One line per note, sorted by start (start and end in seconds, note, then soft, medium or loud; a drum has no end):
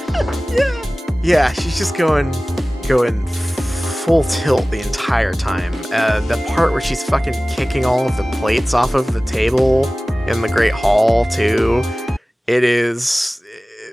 0.00 6.07 C6 medium
0.08 0.40 D2 loud
0.08 1.55 C4 loud
0.08 1.56 D4 medium
0.08 1.56 E4 medium
0.08 1.56 F4 medium
0.08 1.56 A4 loud
0.08 kick loud
0.08 closed hi-hat medium
0.08 cabasa soft
0.33 snare medium
0.33 open hi-hat medium
0.33 cabasa medium
0.48 0.55 D2 loud
0.48 closed hi-hat medium
0.48 cabasa soft
0.58 kick loud
0.58 snare loud
0.58 closed hi-hat medium
0.58 cabasa soft
0.83 0.93 D1 medium
0.83 open hi-hat loud
0.83 cabasa medium
0.98 closed hi-hat medium
0.98 cabasa soft
1.08 kick loud
1.08 closed hi-hat medium
1.08 cabasa soft
1.23 1.53 D2 medium
1.33 kick medium
1.33 open hi-hat medium
1.33 cabasa medium
1.48 closed hi-hat medium
1.48 cabasa soft
1.58 1.90 F2 medium
1.58 1.81 C4 medium
1.58 1.81 D4 medium
1.58 1.81 E4 medium
1.58 1.81 F4 medium
1.58 1.81 A4 loud
1.58 kick loud
1.58 snare loud
1.58 open hi-hat medium
1.58 cabasa soft
1.83 2.06 C4 medium
1.83 2.06 D#4 medium
1.83 2.06 F4 medium
1.83 2.06 G4 medium
1.83 2.06 G#4 medium
1.83 open hi-hat loud
1.83 cabasa medium
1.98 closed hi-hat medium
1.98 cabasa soft
2.08 2.40 F2 loud
2.08 3.56 C4 medium
2.08 3.56 D#4 medium
2.08 3.56 F4 medium
2.08 3.56 G4 medium
2.08 3.56 G#4 loud
2.08 kick loud
2.08 closed hi-hat medium
2.08 cabasa soft
2.33 open hi-hat loud
2.33 cabasa medium
2.48 2.55 F2 loud
2.48 closed hi-hat medium
2.48 cabasa soft
2.58 kick loud
2.58 snare loud
2.58 closed hi-hat medium
2.58 cabasa soft
2.83 2.93 F1 medium
2.83 open hi-hat loud
2.83 cabasa medium
2.98 closed hi-hat medium
2.98 cabasa soft
3.08 kick loud
3.08 closed hi-hat medium
3.08 cabasa soft
3.23 3.53 F2 medium
3.33 open hi-hat medium
3.33 cabasa medium
3.48 closed hi-hat medium
3.48 cabasa soft
3.58 3.90 F2 medium
3.58 3.81 C4 medium
3.58 3.81 D#4 medium
3.58 3.81 F4 medium
3.58 3.81 G4 medium
3.58 3.81 G#4 medium
3.58 kick loud
3.58 snare loud
3.58 closed hi-hat medium
3.58 cabasa soft
3.83 4.06 C4 medium
3.83 4.06 D#4 medium
3.83 4.06 F4 medium
3.83 4.06 G4 medium
3.83 4.06 G#4 medium
3.83 open hi-hat loud
3.83 cabasa medium
3.98 closed hi-hat medium
3.98 cabasa soft
4.08 4.40 F2 loud
4.08 5.45 C4 loud
4.08 5.45 D#4 medium
4.08 5.45 F4 medium
4.08 5.45 G4 medium
4.08 5.45 G#4 loud
4.08 kick loud
4.08 closed hi-hat medium
4.08 cabasa soft
4.33 snare medium
4.33 open hi-hat loud
4.33 cabasa medium
4.48 4.55 F2 medium
4.48 closed hi-hat medium
4.48 cabasa soft
4.58 kick loud
4.58 snare loud
4.58 closed hi-hat medium
4.58 cabasa soft
4.83 4.93 F1 medium
4.83 open hi-hat loud
4.83 cabasa medium
4.98 closed hi-hat medium
4.98 cabasa soft
5.08 kick loud
5.08 closed hi-hat medium
5.08 cabasa soft
5.23 5.60 F2 medium
5.33 kick medium
5.33 open hi-hat loud
5.33 cabasa medium
5.48 6.05 C4 medium
5.48 6.06 D#4 medium
5.48 6.06 F4 medium
5.48 6.06 G4 medium
5.48 6.06 G#4 medium
5.48 closed hi-hat medium
5.48 cabasa soft
5.58 5.68 F1 medium
5.58 kick loud
5.58 snare medium
5.58 open hi-hat medium
5.58 cabasa soft
5.73 snare medium
5.83 open hi-hat loud
5.83 cabasa medium
5.98 snare medium
5.98 closed hi-hat medium
5.98 cabasa soft
6.08 6.40 D2 loud
6.08 7.55 C4 loud
6.08 7.56 D4 medium
6.08 7.56 F4 medium
6.08 7.56 A4 loud
6.08 6.14 D5 medium
6.08 12.17 C6 medium
6.08 kick loud
6.08 closed hi-hat medium
6.08 crash medium
6.08 cabasa soft
6.33 7.04 F5 loud
6.33 open hi-hat loud
6.33 cabasa medium
6.48 6.55 D2 loud
6.48 closed hi-hat medium
6.48 cabasa soft
6.58 kick loud
6.58 snare loud
6.58 closed hi-hat medium
6.58 cabasa soft
6.83 6.93 D1 medium
6.83 open hi-hat loud
6.83 cabasa medium
6.98 closed hi-hat medium
6.98 cabasa soft
7.08 7.55 F5 loud
7.08 kick loud
7.08 closed hi-hat medium
7.08 cabasa soft
7.23 7.53 D2 medium
7.33 open hi-hat medium
7.33 cabasa medium
7.48 closed hi-hat medium
7.48 cabasa soft
7.58 7.90 D2 medium
7.58 7.81 C4 medium
7.58 7.81 D4 medium
7.58 7.81 E4 medium
7.58 7.81 F4 medium
7.58 7.81 A4 loud
7.58 8.00 F5 loud
7.58 kick loud
7.58 snare loud
7.58 closed hi-hat medium
7.58 cabasa soft
7.83 8.06 C4 medium
7.83 8.06 D4 medium
7.83 8.06 E4 medium
7.83 8.06 F4 medium
7.83 8.06 A4 medium
7.83 open hi-hat loud
7.83 cabasa medium
7.98 8.48 G5 loud
7.98 closed hi-hat medium
7.98 cabasa soft
8.08 8.40 D2 loud
8.08 9.55 C4 medium
8.08 9.56 D4 medium
8.08 9.56 E4 medium
8.08 9.56 F4 medium
8.08 9.56 A4 loud
8.08 kick loud
8.08 closed hi-hat medium
8.08 cabasa soft
8.33 snare medium
8.33 open hi-hat loud
8.33 cabasa medium
8.48 8.55 D2 medium
8.48 closed hi-hat medium
8.48 cabasa soft
8.58 kick loud
8.58 snare loud
8.58 closed hi-hat medium
8.58 cabasa soft
8.83 8.93 D1 medium
8.83 open hi-hat loud
8.83 cabasa medium
8.98 closed hi-hat medium
8.98 cabasa soft
9.08 kick loud
9.08 closed hi-hat medium
9.08 cabasa soft
9.23 9.53 D2 medium
9.33 kick medium
9.33 open hi-hat loud
9.33 cabasa medium
9.48 closed hi-hat medium
9.48 cabasa soft
9.58 9.90 F2 medium
9.58 9.81 C4 medium
9.58 9.81 D4 medium
9.58 9.81 E4 medium
9.58 9.81 F4 medium
9.58 9.81 A4 medium
9.58 kick loud
9.58 snare loud
9.58 open hi-hat medium
9.58 cabasa soft
9.83 10.06 C4 medium
9.83 10.06 D#4 medium
9.83 10.06 F4 medium
9.83 10.06 G4 medium
9.83 10.06 G#4 medium
9.83 open hi-hat loud
9.83 cabasa medium
9.98 closed hi-hat medium
9.98 cabasa soft
10.08 10.40 F2 loud
10.08 11.55 C4 loud
10.08 11.56 D#4 medium
10.08 11.56 F4 medium
10.08 11.56 G4 medium
10.08 11.56 G#4 loud
10.08 10.31 D#5 medium
10.08 kick loud
10.08 closed hi-hat medium
10.08 cabasa soft
10.33 11.04 F5 loud
10.33 open hi-hat loud
10.33 cabasa medium
10.48 10.55 F2 loud
10.48 closed hi-hat medium
10.48 cabasa soft
10.58 kick loud
10.58 snare loud
10.58 closed hi-hat medium
10.58 cabasa soft
10.83 10.93 F1 medium
10.83 open hi-hat loud
10.83 cabasa medium
10.98 closed hi-hat medium
10.98 cabasa soft
11.08 11.55 F5 loud
11.08 kick loud
11.08 closed hi-hat medium
11.08 cabasa soft
11.23 11.53 F2 medium
11.33 open hi-hat loud
11.33 cabasa medium
11.48 closed hi-hat medium
11.48 cabasa soft
11.58 11.90 F2 medium
11.58 11.81 C4 medium
11.58 11.81 D#4 medium
11.58 11.81 F4 medium
11.58 11.81 G4 medium
11.58 11.81 G#4 medium
11.58 12.09 G5 loud
11.58 kick loud
11.58 snare loud
11.58 closed hi-hat soft
11.58 cabasa soft
11.83 12.06 C4 medium
11.83 12.06 D#4 medium
11.83 12.06 F4 medium
11.83 12.06 G4 medium
11.83 12.06 G#4 medium
11.83 open hi-hat loud
11.83 cabasa medium
11.98 closed hi-hat medium
11.98 cabasa soft
12.08 12.17 F2 loud
12.08 12.17 C4 medium
12.08 12.17 D#4 medium
12.08 12.17 F4 medium
12.08 12.17 G#4 loud
12.08 12.17 G#5 loud
12.08 kick loud
12.08 closed hi-hat medium
12.08 cabasa soft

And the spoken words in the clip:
Yeah. Yeah, she's just going going full tilt the entire time. Uh the part where she's fucking kicking all of the plates off of the table in the Great Hall too. It is